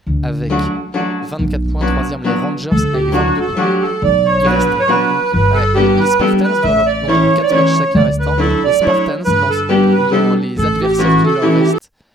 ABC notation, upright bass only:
X:1
M:3/4
L:1/8
Q:"Swing" 1/4=138
K:D
V:1 name="Upright bass" clef=bass
D,,4 z2 | B,,,4 z2 | D,,4 z2 | B,,,4 z2 |
G,,,4 z2 | A,,,4 z2 | D,,4 z2 | G,,,4 z2 |
A,,,4 z2 |]